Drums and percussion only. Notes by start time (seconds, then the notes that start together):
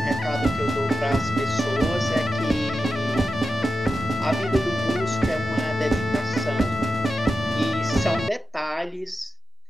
0.11 snare
0.34 snare
0.45 concert bass drum, snare
0.68 snare
0.91 snare
1.13 concert bass drum, snare
1.25 snare
1.36 snare
1.48 snare
1.59 snare
1.82 concert bass drum, snare
2.04 snare
2.16 snare
2.39 snare
2.50 concert bass drum, snare
2.85 snare
3.08 snare
3.19 concert bass drum, snare
3.42 snare
3.64 snare
3.86 concert bass drum, snare
3.98 snare
4.10 snare
4.21 snare
4.32 snare
4.54 concert bass drum, snare
4.77 snare
4.89 snare
5.11 snare
5.23 concert bass drum, snare
5.57 snare
5.80 snare
5.91 concert bass drum, snare
6.14 snare
6.36 snare
6.60 concert bass drum, snare
6.71 snare
6.82 snare
6.93 snare
7.04 snare
7.27 concert bass drum, snare
7.50 snare
7.61 snare
7.84 snare
7.95 concert bass drum, snare